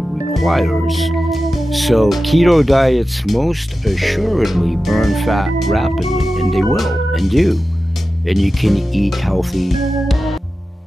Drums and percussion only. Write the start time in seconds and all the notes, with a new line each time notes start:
0.36 kick, open hi-hat
0.94 closed hi-hat
1.34 open hi-hat
1.53 kick, open hi-hat
2.11 cross-stick, closed hi-hat
2.51 open hi-hat
2.69 kick, open hi-hat
3.28 closed hi-hat
3.68 open hi-hat
3.87 kick, open hi-hat
4.45 cross-stick, closed hi-hat
4.85 open hi-hat
5.03 kick, open hi-hat
5.61 closed hi-hat
6.02 open hi-hat
6.20 kick, open hi-hat
6.78 cross-stick, closed hi-hat
7.18 open hi-hat
7.37 kick, open hi-hat
7.96 closed hi-hat
8.36 open hi-hat
8.54 kick, open hi-hat
9.12 cross-stick, closed hi-hat
9.52 open hi-hat
9.71 kick, open hi-hat
10.11 kick, ride